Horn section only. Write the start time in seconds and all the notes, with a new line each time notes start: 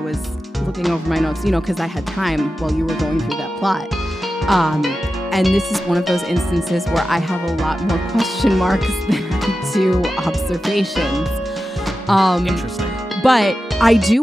4.41 C#4 D#4 F#4 A#4
4.83 C#4 D#4 F#4 A#4
6.05 C#4 D#4 F#4 A#4
6.86 C#4 D#4 F#4 A#4
7.28 C#4 D#4 F#4 A#4
7.89 C#4 D#4 F#4 A#4
8.39 C#4 D#4 F#4 A#4
8.70 B3 C#4 F#4 G#4
9.31 B3 C#4 F#4 G#4
9.73 B3 C#4 F#4 G#4
10.95 A#3 C#4 F4 G#4
11.76 A#3 C#4 F4 G#4
12.17 A#3 C#4 F4 G#4
12.79 A#3 C#4 F4 G#4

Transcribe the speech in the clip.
was looking over my notes, you know, because I had time while you were going through that plot. Um, and this is one of those instances where I have a lot more question marks than I do observations. Um, Interesting. but I do